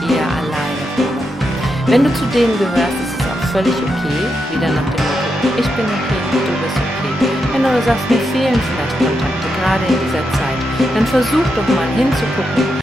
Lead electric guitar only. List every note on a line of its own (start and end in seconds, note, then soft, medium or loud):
0.06 0.27 E5 medium
0.27 0.47 D5 medium
0.49 1.14 D5 medium
1.40 1.60 B4 medium
1.61 1.86 C5 medium
1.86 2.30 E5 loud
2.31 2.66 D5 loud
2.65 2.77 F5 medium
2.77 3.22 G5 loud
3.22 3.56 F5 loud
3.56 3.90 E5 loud
3.89 4.74 F#5 medium
5.00 5.22 E5 loud
5.23 5.64 D5 loud
5.66 5.88 F5 loud
5.88 6.10 E5 loud
6.11 6.34 D5 medium
6.33 6.54 B4 medium
6.55 6.78 C5 medium
6.76 7.00 D5 loud
7.00 7.52 E5 loud
7.52 7.66 D5 loud
7.67 8.08 D5 medium
8.54 8.76 B4 loud
8.77 9.24 B4 loud
9.22 9.42 D5 loud
9.42 10.31 E5 loud
10.32 11.86 E5 loud
12.15 12.37 G5 loud
12.36 12.81 F5 loud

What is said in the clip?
eher alleine wohler. Wenn du zu denen gehörst, ist es auch völlig okay, wieder nach dem Motto, ich bin okay, du bist okay. Wenn du aber sagst, mir fehlen vielleicht Kontakte, gerade in dieser Zeit, dann versuch doch mal hinzugucken,